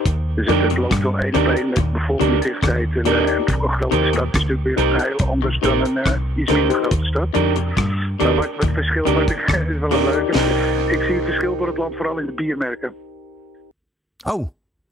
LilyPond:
<<
  \new Staff \with { instrumentName = "Reed electric piano" } { \time 4/4 \key c \minor \tempo 4 = 70 r8 <ees' g' bes' d''>16 r8. <ees' g' bes' d''>16 <bes' d''>16 r8 <ees' g' bes' d''>16 r8. <ees' g' bes' d''>16 <ees' g' bes' d''>16 | r8 <ees' g' bes' c''>16 r8. <ees' g' bes' c''>16 <bes' c''>16 r8 <ees' g' bes' c''>16 r8. <ees' g' bes' c''>16 <ees' g' bes' c''>16 | r8 <ees' g' bes' d''>16 r8. <ees' g' bes' d''>16 <bes' d''>16 r8 <ees' g' bes' d''>16 r8. <ees' g' bes' d''>16 <ees' g' bes' d''>16 | <ees' g' bes' c''>1 | }
  \new Staff \with { instrumentName = "Clean electric guitar" } { \time 4/4 \key c \minor r8 <d' g' bes'>8 r8 <d' g' bes'>8 r8 <d' g' bes'>8 r8 <d' g' bes'>8 | r8 <ees' g' bes'>8 r8 <ees' g' bes'>8 r8 <ees' g' bes'>8 r8 <ees' g' bes'>8 | r8 <d' g' bes'>8 r8 <d' g' bes'>8 r8 <d' g' bes'>8 r8 <d' g' bes'>8 | <ees' g' bes'>1 | }
  \new Staff \with { instrumentName = "Clean electric guitar" } { \clef bass \time 4/4 \key c \minor r8 d16 c16 bes,16 r16 c16 r16 bes,16 r16 c16 r16 d16 r16 bes,16 r16 | r8 c16 bes,16 r4 r16 ees16 c16 r16 ees16 r16 ees16 r16 | r8 d16 c16 bes,16 r16 c16 r16 bes,16 r16 c16 r16 d16 r16 bes,16 r16 | c8 r2. r8 | }
  \new Staff \with { instrumentName = "Fingered electric bass" } { \clef bass \time 4/4 \key c \minor ees,8 f,8 g,8 ees,16 r16 ees,8 d,16 r16 ees,4 | c,8 ees,8 d,8 c,16 r16 c,8 bes,,16 r16 c,8 d,16 r16 | ees,8 f,8 g,8 ees,16 r16 ees,8 d,16 r16 ees,4 | c,1 | }
  \new DrumStaff \with { instrumentName = "Drums" } \drummode { \time 4/4 <hh bd>8 hh16 hh16 <hh bd ss>8 hh16 hh16 <hh bd>8 hh16 hh16 <hh bd ss>8 hh16 hh16 | <hh bd>8 hh16 hh16 <hh bd ss>8 hh16 hh16 <hh bd>8 hh16 hh16 <hh bd ss>8 <hh ss>16 hh16 | <hh bd>8 hh16 hh16 <hh bd ss>8 hh16 hh16 <hh bd>8 hh16 <hh bd>16 <hh bd ss>8 hho16 hh16 | <hho sn>4 r4 r4 r4 | }
>>